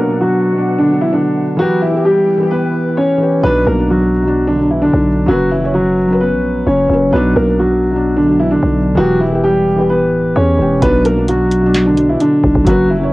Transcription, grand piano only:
Already playing: A#4
0.00 A#3
0.21 F#3 F#4
0.78 D3 D4
1.01 E3 E4
1.13 D3 D4
1.59 F#3 F#4
1.82 E3 E4
2.05 G3 G4
2.51 B3 B4
2.97 C#4 C#5
3.44 B3 B4
3.67 A#3 A#4
3.90 F#3 F#4
4.47 D3 D4
4.71 E3 E4
4.82 D3 D4
5.28 F#3 F#4
5.51 E3 E4
5.74 F#3 F#4
6.21 B3 B4
6.67 C#4 C#5
7.13 B3 B4
7.36 A#3 A#4
7.59 F#3 F#4
8.17 D3 D4
8.40 E3 E4
8.51 D3 D4
8.97 F#3 F#4
9.20 E3 E4
9.44 G3 G4
9.90 B3 B4
10.36 C#4 C#5
10.82 B3 B4
11.05 A#3 A#4
11.29 F#3 F#4
11.86 D3 D4
12.09 E3 E4
12.21 D3 D4
12.67 F#3 F#4
12.90 E3 E4

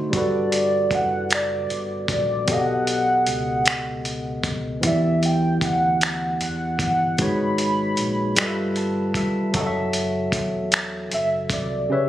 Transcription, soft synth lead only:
0.16 D5
0.95 F#5
1.34 D5
2.12 D5
2.51 F#5
4.87 E5
5.25 G5
5.65 F#5
6.43 F#5
6.81 F#5
7.22 B5
11.14 E5
11.53 D5
11.93 C#5

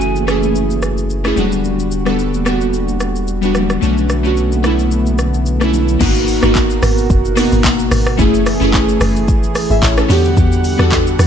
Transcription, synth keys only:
Already playing: A3 C#4 E4 F#4 G#4
0.27 A3 C#4 E4 G#4
1.24 A3 C#4 E4 G#4
1.36 G3 B3 D4 F#4
2.05 G3 B3 D4 A4
2.45 G3 B3 D4 F#4
3.41 G3 B3 D4 F#4
3.81 A3 C#4 D4 F#4
4.23 A3 C#4 D4 F#4
4.63 A3 C#4 D4 E4
5.60 A3 C#4 D4 E4
5.99 A#3 B3 D#4 F#4
6.41 A#3 B3 D#4 F#4
7.35 A#3 B3 D#4 F#4
8.17 A3 C#4 E4 G#4
8.60 A3 C#4 E4 G#4
9.71 G#4 E5
9.83 E4 C#5
9.98 C#4 A4
10.08 B3 D4 F#4 G4
10.78 B3 D4 F#4 A4

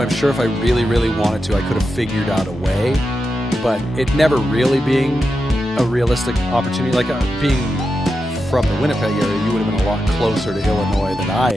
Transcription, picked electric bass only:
0.09 A1
0.68 G#1
0.96 E2
1.25 F#1
1.52 F#1
1.80 F#1
2.10 A1
2.39 F#1
2.66 G#1
2.95 B1
3.51 A2
3.79 B1
4.08 C#2
4.64 D2
5.22 C#2
5.51 A2
5.79 B1
6.07 B1
6.35 F#2
6.93 B1
7.21 G2
7.50 F#1
8.07 E2
8.36 F#1
8.63 G#1
9.22 A1
9.79 G#1
10.07 E2
10.37 F#1
10.64 F#1
10.93 F#1
11.21 A1

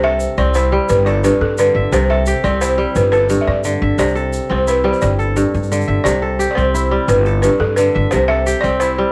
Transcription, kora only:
Already playing: C3 C4 E5
0.03 A4
0.38 C4
0.56 E4
0.72 G3
1.07 A4
1.24 G2
1.59 D3
1.75 E5
1.92 C3
2.10 A4
2.27 G4
2.44 C4
2.61 E4
2.78 G3
3.13 A4
3.30 G2
3.65 D3
3.82 E5
3.99 C3
4.15 A4
4.50 C4
4.67 E4
4.84 G3
5.19 A4
5.36 G2
5.72 D3
5.87 E5
6.05 C3
6.22 A4
6.39 G4
6.57 C4
6.74 E4
6.91 G3
7.26 A4
7.44 G2
7.78 D3
7.95 E5
8.12 C3
8.29 A4
8.46 G4
8.64 C4
8.81 E4
8.98 G3

